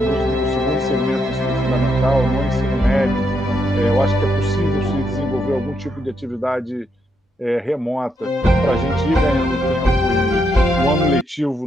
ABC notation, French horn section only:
X:1
M:12/8
L:1/8
Q:3/8=86
K:Gmix
V:1 name="French horn section"
G6 E3 z3 | B,3 D3 G3 D3 | z8 z3 C | [K:Cphr] B,3 C3 G3 F3 |]